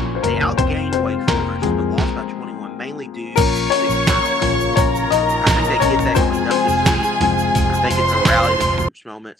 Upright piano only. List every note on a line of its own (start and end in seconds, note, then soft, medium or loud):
0.00 0.60 F3 soft
0.00 0.24 A#3 soft
0.00 0.60 C#4 medium
0.00 0.60 D#4 medium
0.00 0.60 C#5 loud
0.00 0.60 D#5 loud
0.15 0.23 C5 medium
0.22 0.56 A#3 medium
0.22 0.55 A#4 medium
0.58 0.91 C4 medium
0.58 0.90 C5 loud
0.92 1.26 C4 medium
0.92 1.29 C5 medium
1.27 1.61 A#3 medium
1.27 1.64 A#4 medium
1.62 2.09 F3 medium
1.62 2.64 G#3 medium
1.62 2.10 C4 medium
1.62 2.63 G#4 medium
3.36 4.38 F3 medium
3.36 3.70 A#3 medium
3.36 3.71 C#4 medium
3.36 3.72 A#4 loud
3.70 4.38 C#4 medium
3.70 4.37 C#5 loud
4.41 4.73 F3 soft
4.41 4.73 A#3 soft
4.41 4.73 C#4 medium
4.76 5.10 C#4 medium
4.76 5.09 C#5 loud
5.11 5.78 D#4 medium
5.11 5.77 D#5 loud
5.80 6.14 C#4 medium
5.80 6.13 C#5 loud
6.15 6.62 F3 medium
6.15 6.63 G#3 medium
6.15 6.51 C4 medium
6.15 6.23 C5 loud
6.50 7.20 C4 medium
6.50 7.86 C5 medium
7.21 7.52 F3 medium
7.21 7.53 G#3 soft
7.21 7.53 C4 medium